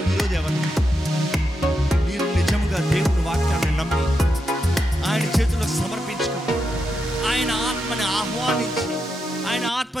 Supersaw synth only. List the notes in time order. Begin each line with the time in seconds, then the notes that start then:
Already playing: C#3 F#3 D#4
1.91 A#3 G#4
4.20 B3 F4
6.48 D#2 B2 D#4 A#4
8.77 C#3 F#3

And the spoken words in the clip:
విరోధి ఎవరండి? మీరు నిజంగా దేవుని వాక్యాన్ని నమ్మి ఆయన చేతులకు సమర్పించుకుని ఆయన ఆత్మని ఆహ్వానించి ఆయన ఆత్మ